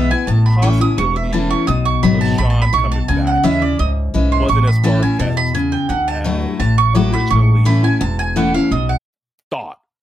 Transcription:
Already playing: upright bass B1, steel-string acoustic guitar B2 E3 G#3 B3, mandolin E5
0.11 steel-string acoustic guitar B3 E4, mandolin G#5
0.27 upright bass A1, steel-string acoustic guitar A2, mandolin A5
0.46 mandolin B5
0.62 steel-string acoustic guitar E3 A3 C#4 E4, mandolin C#6
0.80 steel-string acoustic guitar C#4 E4, mandolin D#6
0.97 upright bass E1, steel-string acoustic guitar E2, mandolin C#6
1.16 mandolin E5
1.33 steel-string acoustic guitar E3 A3 C#4 E4, mandolin A5
1.50 mandolin C#6
1.67 upright bass B1, steel-string acoustic guitar B2, mandolin D#6
1.85 mandolin C#6
2.03 upright bass G#1, steel-string acoustic guitar F#3 B3 D#4 F#4, mandolin B5
2.21 mandolin A5
2.38 upright bass A1, steel-string acoustic guitar A2, mandolin B5
2.50 mandolin A5
2.62 mandolin B5
2.73 upright bass B1, steel-string acoustic guitar B2, mandolin C#6
2.92 mandolin A5
3.08 upright bass C#2, steel-string acoustic guitar C#3, mandolin G#5
3.27 mandolin F#5
3.43 upright bass D#2, steel-string acoustic guitar E3 G#3 C#4 E4, mandolin E5
3.62 steel-string acoustic guitar C#4 E4, mandolin D5
3.79 upright bass C#2, steel-string acoustic guitar G#2, mandolin D#5
4.14 upright bass B1, steel-string acoustic guitar E3 G#3 C#4 E4
4.32 mandolin C6
4.49 upright bass A1, steel-string acoustic guitar A2, mandolin C#6
4.67 mandolin B5
4.84 steel-string acoustic guitar E3 A3 C#4 E4, mandolin A5
5.02 steel-string acoustic guitar C#4 E4, mandolin G#5
5.19 upright bass E2, steel-string acoustic guitar B2, mandolin A5
5.37 mandolin B5
5.54 steel-string acoustic guitar C#3, mandolin G#5
5.72 mandolin G5
5.89 upright bass D2, steel-string acoustic guitar D3, mandolin F#5
6.08 mandolin A5
6.24 steel-string acoustic guitar F#3 A3 E4 F#4
6.60 upright bass A1, steel-string acoustic guitar A2, mandolin A5
6.78 mandolin C#6
6.95 steel-string acoustic guitar F#3 A3 E4 F#4, mandolin D6
7.12 steel-string acoustic guitar E4 F#4, mandolin B5
7.30 upright bass A1, steel-string acoustic guitar A2, mandolin C#6
7.65 steel-string acoustic guitar E3 A3 C#4 E4, mandolin B5
7.83 steel-string acoustic guitar C#4 E4, mandolin G#5
8.01 upright bass E1, steel-string acoustic guitar E2, mandolin A5
8.19 mandolin G#5
8.36 steel-string acoustic guitar E3 A3 C#4 E4, mandolin F#5
8.54 steel-string acoustic guitar C#4 E4, mandolin F5
8.71 upright bass B1, steel-string acoustic guitar B2, mandolin D#5
8.89 mandolin F#5

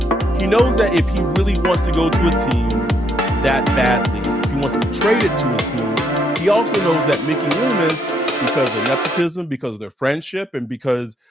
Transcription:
Already playing: felt piano C4 D4 F4 G4, riser
0.01 closed hi-hat
0.11 supersaw synth A#3 F4 G4 C5 D5
0.20 felt piano C4 D4 F4 G4, kick, closed hi-hat
0.40 closed hi-hat
0.57 supersaw synth A#3 F4 G4 C5 D5, felt piano C4 D4 F4 G4, kick, closed hi-hat
0.78 closed hi-hat
0.97 kick, closed hi-hat
1.16 felt piano C4 D4 F4 G4, closed hi-hat
1.36 kick, closed hi-hat
1.55 closed hi-hat
1.65 supersaw synth A#3 F4 G4 C5 D5
1.73 felt piano C4 D4 F4 G4, kick, closed hi-hat
1.94 closed hi-hat
2.11 supersaw synth G3 D4 A4 A#4 F5, felt piano A#3 D4 F4, kick, closed hi-hat
2.15 felt piano A5
2.32 closed hi-hat
2.51 kick, closed hi-hat
2.70 felt piano A#3 D4 F4 A4, closed hi-hat
2.90 kick, closed hi-hat
3.09 closed hi-hat
3.19 supersaw synth G3 D4 A4 A#4 F5
3.27 felt piano A#3 D4 F4 A5, kick, closed hi-hat
3.47 closed hi-hat
3.65 supersaw synth G3 D4 A4 A#4 F5, felt piano A#3 D4 F4, kick, closed hi-hat
3.69 felt piano A5
3.86 closed hi-hat
4.05 kick, closed hi-hat
4.23 felt piano A#3 D4 F4 A4, closed hi-hat
4.43 kick, closed hi-hat
4.63 closed hi-hat
4.72 felt piano A#3 D4 F4 A4
4.82 kick, closed hi-hat
5.00 supersaw synth G3 D4 A4 A#4 G5, felt piano A#3 D4 F4 A4, closed hi-hat
5.19 supersaw synth D3 D4 F4 C5 E5, felt piano C4 F4 E5, kick, snare, closed hi-hat
5.23 felt piano A4
5.40 closed hi-hat
5.59 kick, snare, closed hi-hat
5.77 felt piano C4 E4 F4 A4, closed hi-hat
5.95 supersaw synth D3 D4 F4 C5 E5, felt piano C4 F4 E5, kick, snare, closed hi-hat
5.99 felt piano A4
6.17 closed hi-hat
6.36 kick, snare, closed hi-hat
6.54 felt piano C4 E4 F4 A4, closed hi-hat
6.72 supersaw synth D3 D4 F4 C5 E5, felt piano C4 F4 A4 E5, kick, snare, closed hi-hat
6.93 closed hi-hat
7.13 kick, snare, closed hi-hat
7.31 felt piano C4 E4 F4 A4, closed hi-hat
7.49 supersaw synth D3 D4 F4 C5 E5, felt piano C4 F4 A4 E5, kick, snare, closed hi-hat
7.70 closed hi-hat
7.90 kick, snare, closed hi-hat
8.08 felt piano C4 E4 F4 A4, closed hi-hat
8.26 supersaw synth D3 D4 F4 C5 E5, felt piano C4 F4 E5, kick, snare, closed hi-hat
8.30 felt piano A4
8.47 snare, closed hi-hat
8.65 supersaw synth D3 D4 F4 C5 E5, felt piano C4 F4 E5, kick, snare, closed hi-hat
8.69 felt piano A4
8.86 snare, closed hi-hat
9.03 supersaw synth D3 D4 F4 C5 E5, felt piano C4 F4 A4 E5, kick, snare, closed hi-hat

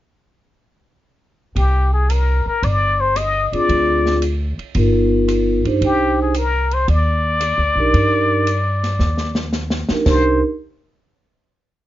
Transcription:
1.56 upright bass C2, muted trumpet G4, kick, ride
1.93 muted trumpet G#4
2.10 muted trumpet A#4, hi-hat pedal, ride
2.46 muted trumpet A#4, muted upright bass stroke
2.63 upright bass G1, muted trumpet D5, kick, ride
3.01 muted trumpet C5
3.16 muted trumpet D#5, cross-stick, hi-hat pedal, ride
3.52 vibraphone C4 D4 F4 G#4, muted trumpet D5, muted upright bass stroke, ride
3.69 upright bass D2, kick, ride
4.06 snare
4.22 hi-hat pedal, ride
4.58 muted upright bass stroke, ride
4.75 upright bass G1, vibraphone B3 D#4 F4 A#4, kick, ride
5.28 cross-stick, hi-hat pedal, ride
5.65 upright bass G2, vibraphone D4 D#4 G4 C5, ride
5.81 upright bass C2, kick, ride
5.85 muted trumpet G4
6.22 muted trumpet G#4
6.34 muted trumpet A#4, hi-hat pedal, ride
6.71 muted trumpet C5, ride
6.88 upright bass D#2, muted trumpet D5, kick, ride
7.40 cross-stick, hi-hat pedal, ride
7.58 upright bass D2
7.75 upright bass B1, vibraphone D4 D#4 G4 A#4
7.94 upright bass G2, kick, ride
8.47 hi-hat pedal, ride
8.84 snare, ride
8.99 upright bass D#2, snare
9.18 snare
9.35 snare
9.53 snare, hi-hat pedal
9.70 snare
9.89 vibraphone D4 D#4 G4 A#4, muted upright bass stroke, snare
10.06 upright bass C2, vibraphone D4 D#4 G4 A#4, muted trumpet C5, kick, snare, crash

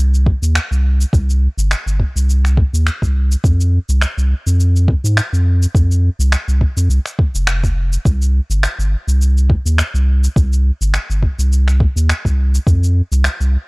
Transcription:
Already playing: sub bass C2
0.15 shaker
0.26 kick
0.42 sub bass D#2, shaker
0.55 finger snap, shaker
0.71 sub bass C2, shaker
1.01 shaker
1.13 sub bass C2, kick, shaker
1.30 shaker
1.57 sub bass G1, shaker
1.71 finger snap, shaker
1.86 sub bass G1, shaker
2.00 kick
2.16 sub bass C2, shaker
2.30 shaker
2.45 finger snap, shaker
2.57 kick
2.73 sub bass D#2, shaker
2.87 finger snap, shaker
3.02 sub bass C2, kick, shaker
3.32 shaker
3.44 sub bass F2, kick, shaker
3.61 shaker
3.89 sub bass C2, shaker
4.01 finger snap, shaker
4.17 sub bass C2, shaker
4.46 sub bass F2, shaker
4.60 shaker
4.76 shaker
4.88 kick
5.04 sub bass G#2, shaker
5.17 finger snap, shaker
5.33 sub bass F2, shaker
5.63 shaker
5.75 sub bass F2, kick, shaker
5.92 shaker
6.19 sub bass C2, shaker
6.32 finger snap, shaker
6.48 sub bass C2, shaker
6.61 kick
6.77 sub bass F2, shaker
6.89 sub bass C2, shaker
7.06 finger snap, shaker
7.19 kick
7.35 sub bass F1, shaker
7.47 finger snap, shaker
7.64 kick, shaker
7.93 shaker
8.05 sub bass C2, kick, shaker
8.22 shaker
8.50 sub bass G1, shaker
8.63 finger snap, shaker
8.79 sub bass G1, shaker
9.07 sub bass C2, shaker
9.22 shaker
9.38 shaker
9.50 kick
9.66 sub bass D#2, shaker
9.78 finger snap, shaker
9.94 sub bass C2, shaker
10.24 shaker
10.36 sub bass C2, kick, shaker
10.53 shaker
10.81 sub bass G1, shaker
10.94 finger snap, shaker
11.10 sub bass G1, shaker
11.23 kick
11.39 sub bass C2, shaker
11.53 shaker
11.68 finger snap, shaker
11.80 kick
11.96 sub bass D#2, shaker
12.09 finger snap, shaker
12.25 sub bass C2, kick, shaker
12.55 shaker
12.67 sub bass F2, kick, shaker
12.84 shaker
13.12 sub bass C2, shaker
13.24 finger snap, shaker
13.40 sub bass C2, shaker

